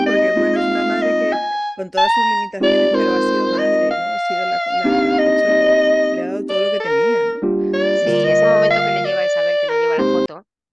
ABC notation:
X:1
M:4/4
L:1/16
Q:"Swing 16ths" 1/4=93
K:Gphr
V:1 name="Soprano saxophone"
e3 f3 e2 a2 z2 b3 z | d2 c4 e2 f8 | e6 z2 d2 B4 z2 | d3 e3 f2 d4 B2 c2 |]
V:2 name="Tine electric piano"
[A,B,CEG]2 [A,B,CEF]6 z8 | [A,CEFG]2 [A,CEFB]6 z6 [B,CDEG]2- | [B,CDEG]2 [B,CEG]6 z6 [G,B,DFG]2- | [G,B,DFG]2 [D,G,B,FB]6 z6 [A,B,CEG]2 |]